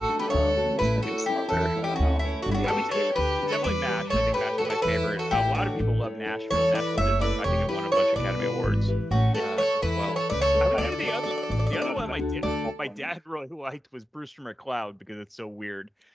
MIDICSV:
0, 0, Header, 1, 5, 480
1, 0, Start_track
1, 0, Key_signature, 2, "major"
1, 0, Tempo, 474684
1, 825, Time_signature, 7, 3, 24, 8
1, 13594, End_track
2, 0, Start_track
2, 0, Title_t, "Bouzouki"
2, 0, Program_c, 0, 25
2, 0, Note_on_c, 0, 69, 89
2, 191, Note_off_c, 0, 69, 0
2, 196, Note_on_c, 0, 71, 83
2, 299, Note_off_c, 0, 71, 0
2, 303, Note_on_c, 0, 73, 90
2, 769, Note_off_c, 0, 73, 0
2, 795, Note_on_c, 0, 71, 92
2, 1032, Note_off_c, 0, 71, 0
2, 1037, Note_on_c, 0, 69, 88
2, 1274, Note_on_c, 0, 67, 89
2, 1298, Note_off_c, 0, 69, 0
2, 1503, Note_on_c, 0, 69, 96
2, 1511, Note_off_c, 0, 67, 0
2, 1856, Note_off_c, 0, 69, 0
2, 1859, Note_on_c, 0, 67, 83
2, 1975, Note_off_c, 0, 67, 0
2, 1979, Note_on_c, 0, 66, 84
2, 2214, Note_off_c, 0, 66, 0
2, 2218, Note_on_c, 0, 64, 87
2, 2448, Note_off_c, 0, 64, 0
2, 2452, Note_on_c, 0, 66, 92
2, 2531, Note_off_c, 0, 66, 0
2, 2542, Note_on_c, 0, 64, 73
2, 2569, Note_off_c, 0, 64, 0
2, 2573, Note_on_c, 0, 66, 86
2, 2666, Note_on_c, 0, 71, 60
2, 2707, Note_off_c, 0, 71, 0
2, 2708, Note_off_c, 0, 66, 0
2, 2711, Note_on_c, 0, 69, 95
2, 2942, Note_off_c, 0, 69, 0
2, 2946, Note_on_c, 0, 73, 100
2, 3186, Note_off_c, 0, 73, 0
2, 3191, Note_on_c, 0, 71, 98
2, 3540, Note_off_c, 0, 71, 0
2, 3562, Note_on_c, 0, 73, 97
2, 3677, Note_off_c, 0, 73, 0
2, 3681, Note_on_c, 0, 74, 106
2, 4137, Note_off_c, 0, 74, 0
2, 4150, Note_on_c, 0, 73, 92
2, 4383, Note_off_c, 0, 73, 0
2, 4387, Note_on_c, 0, 71, 84
2, 4629, Note_off_c, 0, 71, 0
2, 4633, Note_on_c, 0, 69, 93
2, 4697, Note_off_c, 0, 69, 0
2, 4701, Note_on_c, 0, 71, 74
2, 4748, Note_off_c, 0, 71, 0
2, 4752, Note_on_c, 0, 69, 87
2, 4871, Note_off_c, 0, 69, 0
2, 4875, Note_on_c, 0, 71, 100
2, 5245, Note_off_c, 0, 71, 0
2, 5249, Note_on_c, 0, 69, 88
2, 5369, Note_on_c, 0, 67, 93
2, 5378, Note_off_c, 0, 69, 0
2, 5606, Note_off_c, 0, 67, 0
2, 5610, Note_on_c, 0, 66, 74
2, 5838, Note_off_c, 0, 66, 0
2, 6578, Note_on_c, 0, 73, 103
2, 6802, Note_off_c, 0, 73, 0
2, 6826, Note_on_c, 0, 74, 103
2, 7046, Note_off_c, 0, 74, 0
2, 7054, Note_on_c, 0, 76, 107
2, 7280, Note_off_c, 0, 76, 0
2, 7294, Note_on_c, 0, 74, 95
2, 7520, Note_off_c, 0, 74, 0
2, 7525, Note_on_c, 0, 73, 80
2, 7754, Note_off_c, 0, 73, 0
2, 7772, Note_on_c, 0, 71, 77
2, 7998, Note_off_c, 0, 71, 0
2, 8006, Note_on_c, 0, 73, 91
2, 8235, Note_off_c, 0, 73, 0
2, 8249, Note_on_c, 0, 74, 85
2, 8933, Note_off_c, 0, 74, 0
2, 9216, Note_on_c, 0, 66, 77
2, 9445, Note_off_c, 0, 66, 0
2, 9449, Note_on_c, 0, 69, 85
2, 9677, Note_off_c, 0, 69, 0
2, 9688, Note_on_c, 0, 73, 96
2, 9916, Note_off_c, 0, 73, 0
2, 9934, Note_on_c, 0, 71, 100
2, 10270, Note_off_c, 0, 71, 0
2, 10274, Note_on_c, 0, 73, 91
2, 10397, Note_off_c, 0, 73, 0
2, 10412, Note_on_c, 0, 74, 99
2, 10527, Note_off_c, 0, 74, 0
2, 10531, Note_on_c, 0, 73, 105
2, 10869, Note_off_c, 0, 73, 0
2, 10900, Note_on_c, 0, 74, 84
2, 10957, Note_off_c, 0, 74, 0
2, 10969, Note_on_c, 0, 74, 62
2, 11030, Note_off_c, 0, 74, 0
2, 11042, Note_on_c, 0, 74, 69
2, 11112, Note_off_c, 0, 74, 0
2, 11124, Note_on_c, 0, 74, 60
2, 11190, Note_off_c, 0, 74, 0
2, 11202, Note_on_c, 0, 74, 65
2, 11262, Note_off_c, 0, 74, 0
2, 11274, Note_on_c, 0, 74, 59
2, 11346, Note_off_c, 0, 74, 0
2, 11360, Note_on_c, 0, 74, 60
2, 11421, Note_off_c, 0, 74, 0
2, 11433, Note_on_c, 0, 74, 57
2, 11491, Note_off_c, 0, 74, 0
2, 11503, Note_on_c, 0, 74, 63
2, 11547, Note_off_c, 0, 74, 0
2, 11559, Note_on_c, 0, 74, 52
2, 11630, Note_off_c, 0, 74, 0
2, 11642, Note_on_c, 0, 74, 68
2, 11711, Note_off_c, 0, 74, 0
2, 11723, Note_on_c, 0, 74, 55
2, 11784, Note_off_c, 0, 74, 0
2, 11796, Note_on_c, 0, 74, 69
2, 11848, Note_off_c, 0, 74, 0
2, 11860, Note_on_c, 0, 74, 67
2, 11936, Note_off_c, 0, 74, 0
2, 11948, Note_on_c, 0, 74, 80
2, 12023, Note_off_c, 0, 74, 0
2, 12568, Note_on_c, 0, 74, 76
2, 12797, Note_off_c, 0, 74, 0
2, 13594, End_track
3, 0, Start_track
3, 0, Title_t, "Nylon-string guitar"
3, 0, Program_c, 1, 24
3, 0, Note_on_c, 1, 57, 69
3, 92, Note_on_c, 1, 62, 49
3, 96, Note_on_c, 1, 66, 43
3, 98, Note_on_c, 1, 69, 52
3, 327, Note_off_c, 1, 57, 0
3, 339, Note_on_c, 1, 50, 75
3, 481, Note_off_c, 1, 62, 0
3, 484, Note_off_c, 1, 66, 0
3, 484, Note_off_c, 1, 69, 0
3, 567, Note_on_c, 1, 62, 48
3, 572, Note_on_c, 1, 66, 49
3, 574, Note_on_c, 1, 69, 58
3, 766, Note_off_c, 1, 62, 0
3, 769, Note_off_c, 1, 66, 0
3, 769, Note_off_c, 1, 69, 0
3, 807, Note_off_c, 1, 50, 0
3, 817, Note_on_c, 1, 57, 70
3, 1060, Note_on_c, 1, 69, 42
3, 1062, Note_on_c, 1, 64, 49
3, 1065, Note_on_c, 1, 73, 55
3, 1286, Note_off_c, 1, 57, 0
3, 1290, Note_off_c, 1, 64, 0
3, 1295, Note_off_c, 1, 69, 0
3, 1295, Note_off_c, 1, 73, 0
3, 1302, Note_on_c, 1, 64, 53
3, 1306, Note_on_c, 1, 69, 48
3, 1308, Note_on_c, 1, 73, 59
3, 1538, Note_on_c, 1, 52, 64
3, 1687, Note_off_c, 1, 64, 0
3, 1689, Note_off_c, 1, 73, 0
3, 1690, Note_off_c, 1, 69, 0
3, 1777, Note_on_c, 1, 64, 49
3, 1781, Note_on_c, 1, 69, 44
3, 1790, Note_on_c, 1, 73, 59
3, 2006, Note_off_c, 1, 52, 0
3, 2030, Note_on_c, 1, 57, 72
3, 2163, Note_off_c, 1, 64, 0
3, 2167, Note_off_c, 1, 69, 0
3, 2169, Note_off_c, 1, 73, 0
3, 2262, Note_on_c, 1, 64, 55
3, 2270, Note_on_c, 1, 69, 46
3, 2271, Note_on_c, 1, 73, 60
3, 2455, Note_off_c, 1, 64, 0
3, 2459, Note_off_c, 1, 73, 0
3, 2460, Note_off_c, 1, 69, 0
3, 2492, Note_off_c, 1, 57, 0
3, 2510, Note_on_c, 1, 55, 68
3, 2731, Note_off_c, 1, 55, 0
3, 2735, Note_on_c, 1, 67, 52
3, 2735, Note_on_c, 1, 71, 43
3, 2743, Note_on_c, 1, 74, 50
3, 2960, Note_off_c, 1, 67, 0
3, 2962, Note_off_c, 1, 71, 0
3, 2970, Note_off_c, 1, 74, 0
3, 2972, Note_on_c, 1, 67, 53
3, 2977, Note_on_c, 1, 71, 46
3, 2982, Note_on_c, 1, 74, 59
3, 3209, Note_on_c, 1, 50, 69
3, 3360, Note_off_c, 1, 67, 0
3, 3361, Note_off_c, 1, 71, 0
3, 3366, Note_off_c, 1, 74, 0
3, 3456, Note_on_c, 1, 67, 50
3, 3463, Note_on_c, 1, 71, 48
3, 3468, Note_on_c, 1, 74, 54
3, 3681, Note_off_c, 1, 50, 0
3, 3700, Note_on_c, 1, 55, 69
3, 3843, Note_off_c, 1, 67, 0
3, 3845, Note_off_c, 1, 71, 0
3, 3849, Note_off_c, 1, 74, 0
3, 3921, Note_on_c, 1, 67, 55
3, 3926, Note_on_c, 1, 71, 47
3, 3935, Note_on_c, 1, 74, 56
3, 4121, Note_off_c, 1, 67, 0
3, 4125, Note_off_c, 1, 71, 0
3, 4127, Note_off_c, 1, 74, 0
3, 4166, Note_off_c, 1, 55, 0
3, 4177, Note_on_c, 1, 57, 68
3, 4409, Note_on_c, 1, 69, 49
3, 4417, Note_on_c, 1, 71, 43
3, 4419, Note_on_c, 1, 73, 57
3, 4641, Note_off_c, 1, 69, 0
3, 4643, Note_off_c, 1, 71, 0
3, 4644, Note_off_c, 1, 57, 0
3, 4645, Note_off_c, 1, 73, 0
3, 4652, Note_on_c, 1, 69, 55
3, 4656, Note_on_c, 1, 71, 50
3, 4661, Note_on_c, 1, 73, 59
3, 4901, Note_on_c, 1, 52, 66
3, 5040, Note_off_c, 1, 69, 0
3, 5041, Note_off_c, 1, 71, 0
3, 5042, Note_off_c, 1, 73, 0
3, 5124, Note_on_c, 1, 69, 46
3, 5130, Note_on_c, 1, 71, 45
3, 5134, Note_on_c, 1, 73, 52
3, 5366, Note_off_c, 1, 52, 0
3, 5377, Note_on_c, 1, 57, 72
3, 5514, Note_off_c, 1, 69, 0
3, 5518, Note_off_c, 1, 71, 0
3, 5519, Note_off_c, 1, 73, 0
3, 5611, Note_on_c, 1, 69, 51
3, 5617, Note_on_c, 1, 71, 45
3, 5620, Note_on_c, 1, 73, 55
3, 5807, Note_off_c, 1, 69, 0
3, 5811, Note_off_c, 1, 71, 0
3, 5812, Note_off_c, 1, 73, 0
3, 5844, Note_off_c, 1, 57, 0
3, 5855, Note_on_c, 1, 57, 68
3, 6103, Note_on_c, 1, 69, 46
3, 6105, Note_on_c, 1, 64, 47
3, 6108, Note_on_c, 1, 73, 54
3, 6317, Note_off_c, 1, 64, 0
3, 6323, Note_off_c, 1, 57, 0
3, 6325, Note_off_c, 1, 69, 0
3, 6326, Note_off_c, 1, 73, 0
3, 6329, Note_on_c, 1, 64, 58
3, 6336, Note_on_c, 1, 69, 49
3, 6340, Note_on_c, 1, 73, 61
3, 6576, Note_on_c, 1, 52, 64
3, 6717, Note_off_c, 1, 64, 0
3, 6722, Note_off_c, 1, 69, 0
3, 6723, Note_off_c, 1, 73, 0
3, 6807, Note_on_c, 1, 69, 41
3, 6809, Note_on_c, 1, 64, 52
3, 6813, Note_on_c, 1, 73, 55
3, 7043, Note_off_c, 1, 52, 0
3, 7049, Note_on_c, 1, 57, 68
3, 7195, Note_off_c, 1, 64, 0
3, 7196, Note_off_c, 1, 69, 0
3, 7200, Note_off_c, 1, 73, 0
3, 7295, Note_on_c, 1, 64, 50
3, 7303, Note_on_c, 1, 69, 44
3, 7303, Note_on_c, 1, 73, 54
3, 7489, Note_off_c, 1, 64, 0
3, 7493, Note_off_c, 1, 73, 0
3, 7494, Note_off_c, 1, 69, 0
3, 7519, Note_off_c, 1, 57, 0
3, 7546, Note_on_c, 1, 52, 67
3, 7777, Note_on_c, 1, 64, 49
3, 7778, Note_on_c, 1, 67, 46
3, 7784, Note_on_c, 1, 71, 56
3, 8008, Note_off_c, 1, 52, 0
3, 8008, Note_off_c, 1, 64, 0
3, 8015, Note_off_c, 1, 67, 0
3, 8020, Note_on_c, 1, 64, 54
3, 8022, Note_off_c, 1, 71, 0
3, 8027, Note_on_c, 1, 67, 51
3, 8034, Note_on_c, 1, 71, 61
3, 8267, Note_on_c, 1, 47, 70
3, 8403, Note_off_c, 1, 64, 0
3, 8408, Note_off_c, 1, 67, 0
3, 8412, Note_off_c, 1, 71, 0
3, 8495, Note_on_c, 1, 64, 49
3, 8503, Note_on_c, 1, 67, 43
3, 8507, Note_on_c, 1, 71, 54
3, 8728, Note_off_c, 1, 47, 0
3, 8730, Note_on_c, 1, 52, 72
3, 8881, Note_off_c, 1, 64, 0
3, 8884, Note_off_c, 1, 67, 0
3, 8888, Note_off_c, 1, 71, 0
3, 8979, Note_on_c, 1, 67, 44
3, 8984, Note_on_c, 1, 71, 58
3, 8986, Note_on_c, 1, 64, 51
3, 9171, Note_off_c, 1, 67, 0
3, 9174, Note_off_c, 1, 64, 0
3, 9174, Note_off_c, 1, 71, 0
3, 9200, Note_off_c, 1, 52, 0
3, 9221, Note_on_c, 1, 57, 69
3, 9447, Note_on_c, 1, 69, 53
3, 9453, Note_on_c, 1, 71, 41
3, 9459, Note_on_c, 1, 73, 55
3, 9686, Note_off_c, 1, 57, 0
3, 9687, Note_off_c, 1, 69, 0
3, 9690, Note_off_c, 1, 71, 0
3, 9695, Note_off_c, 1, 73, 0
3, 9698, Note_on_c, 1, 69, 59
3, 9704, Note_on_c, 1, 71, 47
3, 9707, Note_on_c, 1, 73, 59
3, 9938, Note_on_c, 1, 52, 72
3, 10083, Note_off_c, 1, 69, 0
3, 10085, Note_off_c, 1, 71, 0
3, 10088, Note_off_c, 1, 73, 0
3, 10187, Note_on_c, 1, 69, 49
3, 10189, Note_on_c, 1, 71, 44
3, 10195, Note_on_c, 1, 73, 56
3, 10404, Note_off_c, 1, 52, 0
3, 10424, Note_on_c, 1, 57, 72
3, 10568, Note_off_c, 1, 71, 0
3, 10569, Note_off_c, 1, 69, 0
3, 10572, Note_off_c, 1, 73, 0
3, 10662, Note_on_c, 1, 69, 52
3, 10666, Note_on_c, 1, 71, 44
3, 10676, Note_on_c, 1, 73, 56
3, 10853, Note_off_c, 1, 69, 0
3, 10855, Note_off_c, 1, 71, 0
3, 10861, Note_off_c, 1, 73, 0
3, 10887, Note_off_c, 1, 57, 0
3, 10915, Note_on_c, 1, 50, 70
3, 11143, Note_on_c, 1, 62, 44
3, 11149, Note_on_c, 1, 66, 45
3, 11149, Note_on_c, 1, 69, 52
3, 11363, Note_off_c, 1, 62, 0
3, 11372, Note_off_c, 1, 66, 0
3, 11373, Note_off_c, 1, 50, 0
3, 11373, Note_off_c, 1, 69, 0
3, 11375, Note_on_c, 1, 62, 55
3, 11383, Note_on_c, 1, 66, 50
3, 11388, Note_on_c, 1, 69, 60
3, 11618, Note_on_c, 1, 57, 65
3, 11761, Note_off_c, 1, 62, 0
3, 11766, Note_off_c, 1, 66, 0
3, 11767, Note_off_c, 1, 69, 0
3, 11852, Note_on_c, 1, 62, 48
3, 11858, Note_on_c, 1, 66, 45
3, 11862, Note_on_c, 1, 69, 53
3, 12085, Note_off_c, 1, 57, 0
3, 12098, Note_on_c, 1, 50, 72
3, 12239, Note_off_c, 1, 62, 0
3, 12243, Note_off_c, 1, 66, 0
3, 12245, Note_off_c, 1, 69, 0
3, 12324, Note_on_c, 1, 62, 51
3, 12328, Note_on_c, 1, 66, 45
3, 12332, Note_on_c, 1, 69, 53
3, 12522, Note_off_c, 1, 62, 0
3, 12525, Note_off_c, 1, 66, 0
3, 12526, Note_off_c, 1, 69, 0
3, 12553, Note_off_c, 1, 50, 0
3, 12564, Note_on_c, 1, 50, 51
3, 12570, Note_on_c, 1, 57, 50
3, 12571, Note_on_c, 1, 62, 54
3, 12583, Note_on_c, 1, 66, 51
3, 12589, Note_on_c, 1, 69, 61
3, 12795, Note_off_c, 1, 50, 0
3, 12797, Note_off_c, 1, 57, 0
3, 12798, Note_off_c, 1, 62, 0
3, 12805, Note_off_c, 1, 66, 0
3, 12808, Note_off_c, 1, 69, 0
3, 13594, End_track
4, 0, Start_track
4, 0, Title_t, "Violin"
4, 0, Program_c, 2, 40
4, 0, Note_on_c, 2, 66, 87
4, 188, Note_off_c, 2, 66, 0
4, 210, Note_on_c, 2, 67, 69
4, 295, Note_off_c, 2, 67, 0
4, 301, Note_on_c, 2, 69, 80
4, 768, Note_off_c, 2, 69, 0
4, 802, Note_on_c, 2, 64, 77
4, 1036, Note_off_c, 2, 64, 0
4, 1050, Note_on_c, 2, 66, 73
4, 1280, Note_off_c, 2, 66, 0
4, 1290, Note_on_c, 2, 64, 77
4, 1514, Note_off_c, 2, 64, 0
4, 1520, Note_on_c, 2, 64, 87
4, 1866, Note_off_c, 2, 64, 0
4, 1882, Note_on_c, 2, 64, 76
4, 2003, Note_off_c, 2, 64, 0
4, 2009, Note_on_c, 2, 61, 76
4, 2239, Note_off_c, 2, 61, 0
4, 2247, Note_on_c, 2, 61, 70
4, 2465, Note_off_c, 2, 61, 0
4, 2471, Note_on_c, 2, 62, 74
4, 2542, Note_off_c, 2, 62, 0
4, 2570, Note_on_c, 2, 61, 60
4, 2583, Note_on_c, 2, 62, 83
4, 2590, Note_off_c, 2, 61, 0
4, 2680, Note_off_c, 2, 62, 0
4, 2686, Note_on_c, 2, 67, 59
4, 2700, Note_on_c, 2, 66, 75
4, 2707, Note_off_c, 2, 67, 0
4, 2933, Note_off_c, 2, 66, 0
4, 2939, Note_on_c, 2, 69, 85
4, 3162, Note_off_c, 2, 69, 0
4, 3168, Note_on_c, 2, 67, 99
4, 3521, Note_off_c, 2, 67, 0
4, 3527, Note_on_c, 2, 69, 79
4, 3635, Note_off_c, 2, 69, 0
4, 3641, Note_on_c, 2, 71, 90
4, 4115, Note_off_c, 2, 71, 0
4, 4137, Note_on_c, 2, 69, 83
4, 4381, Note_off_c, 2, 69, 0
4, 4394, Note_on_c, 2, 67, 78
4, 4630, Note_off_c, 2, 67, 0
4, 4647, Note_on_c, 2, 66, 74
4, 4709, Note_off_c, 2, 66, 0
4, 4715, Note_on_c, 2, 67, 62
4, 4757, Note_off_c, 2, 67, 0
4, 4763, Note_on_c, 2, 66, 78
4, 4883, Note_off_c, 2, 66, 0
4, 4889, Note_on_c, 2, 64, 95
4, 5229, Note_off_c, 2, 64, 0
4, 5243, Note_on_c, 2, 66, 68
4, 5363, Note_off_c, 2, 66, 0
4, 5390, Note_on_c, 2, 64, 72
4, 5609, Note_off_c, 2, 64, 0
4, 5625, Note_on_c, 2, 62, 67
4, 5846, Note_off_c, 2, 62, 0
4, 6601, Note_on_c, 2, 69, 84
4, 6814, Note_off_c, 2, 69, 0
4, 6848, Note_on_c, 2, 71, 78
4, 7058, Note_off_c, 2, 71, 0
4, 7066, Note_on_c, 2, 73, 88
4, 7286, Note_off_c, 2, 73, 0
4, 7294, Note_on_c, 2, 71, 78
4, 7520, Note_off_c, 2, 71, 0
4, 7542, Note_on_c, 2, 67, 77
4, 7764, Note_off_c, 2, 67, 0
4, 7792, Note_on_c, 2, 67, 69
4, 8009, Note_off_c, 2, 67, 0
4, 8018, Note_on_c, 2, 69, 77
4, 8241, Note_off_c, 2, 69, 0
4, 8250, Note_on_c, 2, 71, 81
4, 8934, Note_off_c, 2, 71, 0
4, 9211, Note_on_c, 2, 61, 74
4, 9438, Note_off_c, 2, 61, 0
4, 9458, Note_on_c, 2, 66, 79
4, 9682, Note_off_c, 2, 66, 0
4, 9695, Note_on_c, 2, 69, 82
4, 9920, Note_off_c, 2, 69, 0
4, 9947, Note_on_c, 2, 64, 91
4, 10278, Note_off_c, 2, 64, 0
4, 10306, Note_on_c, 2, 69, 73
4, 10415, Note_off_c, 2, 69, 0
4, 10430, Note_on_c, 2, 71, 92
4, 10531, Note_off_c, 2, 71, 0
4, 10537, Note_on_c, 2, 69, 79
4, 10873, Note_off_c, 2, 69, 0
4, 10895, Note_on_c, 2, 69, 84
4, 12057, Note_off_c, 2, 69, 0
4, 12572, Note_on_c, 2, 69, 65
4, 12799, Note_off_c, 2, 69, 0
4, 13594, End_track
5, 0, Start_track
5, 0, Title_t, "Upright bass"
5, 0, Program_c, 3, 32
5, 342, Note_on_c, 3, 38, 92
5, 679, Note_off_c, 3, 38, 0
5, 814, Note_on_c, 3, 33, 111
5, 986, Note_off_c, 3, 33, 0
5, 1534, Note_on_c, 3, 40, 91
5, 1705, Note_off_c, 3, 40, 0
5, 2014, Note_on_c, 3, 38, 96
5, 2353, Note_off_c, 3, 38, 0
5, 2490, Note_on_c, 3, 31, 105
5, 2662, Note_off_c, 3, 31, 0
5, 3212, Note_on_c, 3, 38, 88
5, 3383, Note_off_c, 3, 38, 0
5, 3692, Note_on_c, 3, 40, 90
5, 4031, Note_off_c, 3, 40, 0
5, 4172, Note_on_c, 3, 33, 99
5, 4343, Note_off_c, 3, 33, 0
5, 4903, Note_on_c, 3, 40, 90
5, 5070, Note_off_c, 3, 40, 0
5, 5380, Note_on_c, 3, 33, 90
5, 5716, Note_off_c, 3, 33, 0
5, 5865, Note_on_c, 3, 33, 104
5, 6031, Note_off_c, 3, 33, 0
5, 6594, Note_on_c, 3, 40, 90
5, 6757, Note_off_c, 3, 40, 0
5, 7055, Note_on_c, 3, 30, 91
5, 7393, Note_off_c, 3, 30, 0
5, 7539, Note_on_c, 3, 28, 103
5, 7707, Note_off_c, 3, 28, 0
5, 8250, Note_on_c, 3, 35, 93
5, 8421, Note_off_c, 3, 35, 0
5, 8735, Note_on_c, 3, 32, 96
5, 9073, Note_off_c, 3, 32, 0
5, 9209, Note_on_c, 3, 33, 108
5, 9381, Note_off_c, 3, 33, 0
5, 9938, Note_on_c, 3, 40, 89
5, 10106, Note_off_c, 3, 40, 0
5, 10433, Note_on_c, 3, 37, 95
5, 10764, Note_off_c, 3, 37, 0
5, 10901, Note_on_c, 3, 38, 102
5, 11068, Note_off_c, 3, 38, 0
5, 11630, Note_on_c, 3, 33, 90
5, 11794, Note_off_c, 3, 33, 0
5, 12116, Note_on_c, 3, 38, 94
5, 12447, Note_off_c, 3, 38, 0
5, 12573, Note_on_c, 3, 38, 88
5, 12800, Note_off_c, 3, 38, 0
5, 13594, End_track
0, 0, End_of_file